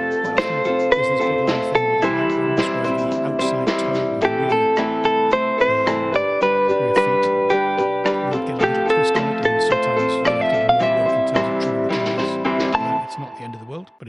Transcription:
Already playing: fingered electric bass F1, nylon-string guitar F3 A3 C4 F4 A4, clean electric guitar A4
0.11 shaker
0.24 fingered electric bass A1, shaker
0.37 nylon-string guitar A3 C4 F4 A4, clean electric guitar C5, snare, shaker
0.65 fingered electric bass F1, nylon-string guitar C4 F4 A4, kick, shaker
0.79 shaker
0.92 fingered electric bass E1, clean electric guitar C5, kick, shaker
1.19 fingered electric bass F1, nylon-string guitar C4 F4 A4, shaker
1.47 nylon-string guitar A3 C4 F4 A4, snare, shaker
1.74 fingered electric bass B1, clean electric guitar A4, shaker
2.02 fingered electric bass C2, nylon-string guitar C3 E3 G3 C4 E4 C5, clean electric guitar E4, kick, shaker
2.30 kick, shaker
2.44 fingered electric bass B1
2.57 nylon-string guitar G3 C4 E4 C5, snare, shaker
2.84 fingered electric bass C2, nylon-string guitar G3 C4 E4 C5, kick, shaker
2.98 shaker
3.11 fingered electric bass D2, kick, shaker
3.39 fingered electric bass C2, nylon-string guitar G3 C4 E4 C5, kick, shaker
3.67 nylon-string guitar G3 C4 E4 C5, snare, shaker
3.81 fingered electric bass E2
3.94 fingered electric bass F1, snare, shaker
4.08 fingered electric bass G1
4.21 fingered electric bass A1, nylon-string guitar A2 E3 A3 C4 E4 A4, clean electric guitar G4, kick, shaker
4.49 nylon-string guitar A3 C4 E4 A4, clean electric guitar A4, shaker
4.76 nylon-string guitar A2 E3 A3 C4 E4 A4, cross-stick, shaker
5.04 fingered electric bass C2, clean electric guitar A4, kick, shaker
5.31 nylon-string guitar A3 C4 E4 A4, clean electric guitar C5, kick, shaker
5.58 fingered electric bass A1, nylon-string guitar A3 C4 E4 A4, clean electric guitar C5, shaker
5.85 fingered electric bass C2, nylon-string guitar A2 E3 A3 C4 E4 A4, cross-stick, shaker
6.12 fingered electric bass G1, nylon-string guitar D4 G4 B4, clean electric guitar D5, kick, cross-stick, shaker
6.40 fingered electric bass G1, nylon-string guitar G3 D4 G4 B4, clean electric guitar B4, shaker
6.68 nylon-string guitar D4 G4 B4, shaker
6.95 nylon-string guitar G3 D4 G4 B4, clean electric guitar B4, cross-stick, shaker
7.23 fingered electric bass A1, kick, shaker
7.50 fingered electric bass G1, nylon-string guitar G3 D4 G4 B4, clean electric guitar G4, kick, shaker
7.77 fingered electric bass B1, nylon-string guitar D4 G4 B4, kick, shaker
8.04 fingered electric bass G1, nylon-string guitar G3 D4 G4 B4, cross-stick, shaker
8.31 fingered electric bass F1, nylon-string guitar C4 F4 A4, kick, shaker
8.59 nylon-string guitar F3 A3 C4 F4 A4, shaker
8.64 clean electric guitar G4
8.85 nylon-string guitar C4 F4 A4, shaker
8.90 clean electric guitar A4
9.14 nylon-string guitar F3 A3 C4 F4 A4, cross-stick, shaker
9.43 fingered electric bass F1, clean electric guitar A4, kick, shaker
9.69 nylon-string guitar A3 C4 F4 A4, clean electric guitar C5, kick, shaker
9.96 fingered electric bass A1, nylon-string guitar C4 F4 A4, shaker
10.24 fingered electric bass F1, nylon-string guitar F3 A3 C4 F4 A4, clean electric guitar D5, cross-stick, shaker
10.41 clean electric guitar E5
10.52 fingered electric bass B1, nylon-string guitar C4 F4 A4, shaker
10.69 clean electric guitar F5
10.79 fingered electric bass C2, nylon-string guitar C3 E3 G3 C4 E4 C5, clean electric guitar E5, kick, shaker
11.06 nylon-string guitar G3 C4 E4 C5, shaker
11.34 nylon-string guitar C3 E3 G3 C4 E4 C5, cross-stick, shaker
11.63 fingered electric bass G1, kick, shaker
11.89 fingered electric bass G1, nylon-string guitar G3 C4 E4 C5, kick, snare
12.04 snare
12.17 fingered electric bass A1, nylon-string guitar G3 C4 E4 C5, snare
12.44 fingered electric bass G1, nylon-string guitar C3 E3 G3 C4 E4 C5
12.59 snare
12.72 fingered electric bass A1, nylon-string guitar A2 E3 A3 C4 E4 C5, clean electric guitar A5, kick, crash

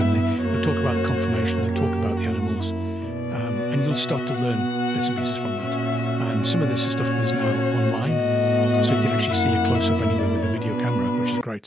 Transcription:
Already playing: cello G2, viola B3, violin E4
0.01 violin E5
0.43 cello F#2, viola A#3, violin F#4 C#5
1.73 violin G4
2.17 violin F#4
2.60 violin E4
3.05 cello B2, violin D5
3.47 viola B3, violin F#4
3.91 violin E5
4.34 cello B2, violin F#5
4.76 viola B3, violin F#4
5.18 violin E5
5.59 cello A#2, viola C#4, violin F#4
6.02 viola C#4, violin F#4
6.42 violin D5
6.84 cello A#2, violin C#5
7.24 viola C#4, violin F#4
8.04 cello A2, viola B3, violin F#4 D#5
8.89 violin E5
9.30 cello F#2, viola A#3, violin E4 F#5
9.75 violin E5
10.19 violin D5
10.42 violin C#5
10.63 cello B2, viola B3, violin D4 B4

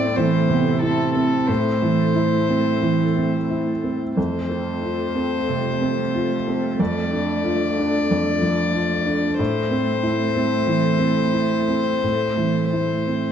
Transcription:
Already playing: felt piano A2 C4 E4, analog synth pad A3 E4 A4, cello C4, violin D5
0.16 felt piano E3, cello A3, violin C5
0.49 felt piano C3, cello B3
0.82 cello C4, felt piano E4, violin A4
1.14 felt piano C4, violin A4
1.47 felt piano A2, cello A3, violin C5
1.82 felt piano E3
2.15 felt piano E4
2.49 felt piano C4
2.82 felt piano E3
3.17 felt piano C4
3.49 felt piano E4
3.83 felt piano C4
4.17 felt piano F2, cello A3, analog synth pad C4 F4 A4, violin C5
4.49 felt piano C4
4.83 felt piano F4
5.15 felt piano C4
5.49 felt piano C3
5.81 felt piano C4
6.15 felt piano F4
6.48 felt piano C4
6.79 felt piano F2, analog synth pad D4, violin D5
7.12 felt piano D4
7.45 felt piano F4
7.79 felt piano D4
8.11 felt piano F2
8.42 felt piano F3
8.74 felt piano F4
9.06 felt piano D4
9.38 felt piano A2, cello A3, analog synth pad C4 E4 A4, violin C5
9.70 felt piano C4
10.03 felt piano E4
10.35 felt piano C4
10.67 felt piano E3
10.99 felt piano C4
11.33 felt piano E4
11.68 felt piano C4
12.03 felt piano A2
12.37 felt piano E3
12.73 felt piano E4
13.07 felt piano C4

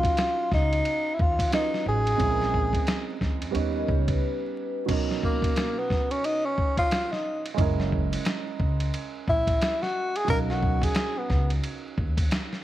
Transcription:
Already playing: grand piano F#3 C#4 D#4 F4 A#4, tenor saxophone F4
0.03 kick, ride
0.17 snare, hi-hat pedal, ride
0.52 upright bass C#2, tenor saxophone D#4, kick, snare
0.73 ride
0.85 ride
1.14 tenor saxophone E4
1.19 upright bass D#2, tenor saxophone F4, kick
1.39 kick, ride
1.51 grand piano F#3 C#4 D#4 F4 B4, tenor saxophone D#4, snare, hi-hat pedal, ride
1.74 snare
1.86 upright bass A1, tenor saxophone G#4
2.07 ride
2.16 upright bass A#1, grand piano G#3 C4 C#4, kick, ride
2.21 grand piano E4 G#4
2.29 grand piano A#4
2.42 snare
2.54 kick
2.73 kick, ride
2.87 snare, hi-hat pedal, ride
3.21 upright bass E2, kick, snare
3.42 ride
3.51 upright bass D#2, grand piano G3 B3 C#4, ride
3.56 grand piano D#4 B4
3.75 vibraphone A#4 D#5
3.87 upright bass C#2, vibraphone G4 C#5, kick
4.08 vibraphone B4, kick, ride
4.86 grand piano B2 F#3 C#4, kick, crash, ride
4.90 grand piano D#4 A#4
5.11 snare
5.23 tenor saxophone A#3, kick
5.42 kick, ride
5.56 snare, hi-hat pedal, ride
5.79 tenor saxophone B3
5.90 kick, snare
6.11 tenor saxophone C#4, ride
6.24 tenor saxophone D#4, ride
6.45 tenor saxophone C#4
6.58 kick
6.77 tenor saxophone F4, kick, ride
6.91 snare, hi-hat pedal, ride
7.12 tenor saxophone D#4, snare
7.46 ride
7.54 upright bass F#1, grand piano G#3 C#4 D#5, kick, ride
7.60 grand piano E4 A#4
7.80 snare
7.92 kick
8.13 ride
8.25 snare, hi-hat pedal, ride
8.60 upright bass C#2, kick
8.80 ride
8.94 ride
9.28 upright bass A#1, tenor saxophone E4, kick
9.47 kick, ride
9.62 snare, hi-hat pedal, ride
9.82 tenor saxophone F#4, snare
10.16 tenor saxophone G#4, ride
10.24 upright bass B1, grand piano F#3 C#4 D#4, kick, ride
10.30 tenor saxophone A#4, grand piano A#4 F5
10.50 tenor saxophone F#4, snare
10.63 kick
10.82 tenor saxophone G#4, kick, ride
10.95 snare, hi-hat pedal, ride
11.18 tenor saxophone B3
11.30 upright bass C#2, kick, snare
11.50 ride
11.64 ride
11.98 upright bass D#2, kick
12.17 kick, ride
12.31 snare, hi-hat pedal, ride
12.53 snare

